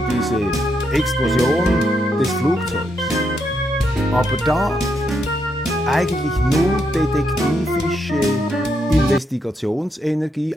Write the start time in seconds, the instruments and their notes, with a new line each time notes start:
0.00 tonewheel organ F#4
0.08 tonewheel organ D#2, hollow-body jazz guitar D#3 G3 C#4 F#4, kick, ride
0.42 tonewheel organ G#4
0.52 tonewheel organ C#2, kick, snare, hi-hat pedal, ride
0.80 tonewheel organ A#4, ride
0.95 tonewheel organ C2, kick, ride
0.99 tonewheel organ C5
1.23 hollow-body jazz guitar A#3 E4 G#4
1.38 tonewheel organ E2, kick, snare, hi-hat pedal, ride
1.65 hollow-body jazz guitar A#3 E4 G#4, kick, ride
1.81 tonewheel organ G#2, kick, ride
2.12 tonewheel organ G#4
2.24 tonewheel organ F#2, kick, snare, hi-hat pedal, ride
2.28 tonewheel organ F#4
2.57 tonewheel organ A#4
2.66 tonewheel organ F2, kick, ride
2.71 tonewheel organ A#4
2.98 tonewheel organ C5
3.09 tonewheel organ D#2, hollow-body jazz guitar F3 C4 D#4 G#4, kick, snare, hi-hat pedal, ride
3.37 tonewheel organ C#5, ride
3.53 tonewheel organ C2, kick
3.80 tonewheel organ A#4, kick, crash
3.95 tonewheel organ G#1, hollow-body jazz guitar F3 C4 D#4 G#4, hi-hat pedal
4.23 tonewheel organ C5, ride
4.38 tonewheel organ A#1 A#4, kick, ride
4.69 tonewheel organ G#4
4.80 tonewheel organ C#2, kick, snare, hi-hat pedal, ride
4.95 snare
5.08 hollow-body jazz guitar G#3 C#4 D4, snare, ride
5.23 tonewheel organ D2 A#4, kick, ride
5.65 tonewheel organ E2, kick, snare, hi-hat pedal, ride
5.70 tonewheel organ G#4
5.93 ride
6.08 tonewheel organ D#2, kick, ride
6.12 tonewheel organ F#4
6.36 kick
6.51 tonewheel organ C#2, hollow-body jazz guitar D#3 G3 C#4 F#4, kick, snare, hi-hat pedal, ride
6.56 tonewheel organ G4
6.79 ride
6.93 tonewheel organ C2 G#4, kick, ride
7.25 tonewheel organ G#4
7.37 tonewheel organ D#2 F#4, hollow-body jazz guitar G#3 A#3 E4, kick, snare, hi-hat pedal, ride
7.67 tonewheel organ F4
7.80 tonewheel organ F2 F4, kick, ride
8.09 tonewheel organ D#4
8.22 tonewheel organ G#2, kick, snare, hi-hat pedal, ride
8.50 hollow-body jazz guitar G#3 C#4 D4, tonewheel organ D4, ride
8.65 tonewheel organ A#2, kick, ride
8.92 kick, crash
8.98 tonewheel organ G4
9.07 tonewheel organ G2, hi-hat pedal